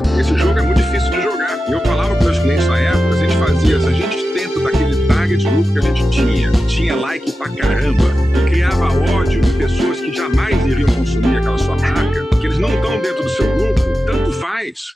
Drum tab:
CC |x---------------|----------------|----------------|----------------|
HH |-xxxxxxxxxxxxxxx|xxxxxxxxxxxxxxox|xxxxxxxxxxxxxxxx|xxxxxxxxxxxxxxxx|
SD |----o-------o---|----o-------o---|----o-------o---|----o-o-----o---|
BD |----o-------o---|----o-------o---|----o-------o---|----o----o--o---|

CC |----------------|
HH |xxxxxxxxxxxxxxxx|
SD |----r-r-----r---|
BD |----o-------o---|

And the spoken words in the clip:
Esse jogo é muito difícil de jogar. E eu falava com meus clientes na época, se a gente fazia, se a gente dentro daquele target group que a gente tinha, tinha like pra caramba, e criava ódio em pessoas que jamais iriam consumir aquela sua marca, que eles não estão dentro do seu grupo, tanto faz.